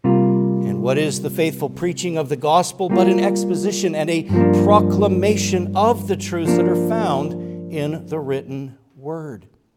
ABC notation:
X:1
M:4/4
L:1/8
Q:"Swing" 1/4=56
K:Cmix
V:1 name="Hollow-body jazz guitar"
[C,G,B,F]4- [C,G,B,F] [G,B,F]3 | [G,,F,B,D]4 [F,B,D]4 |]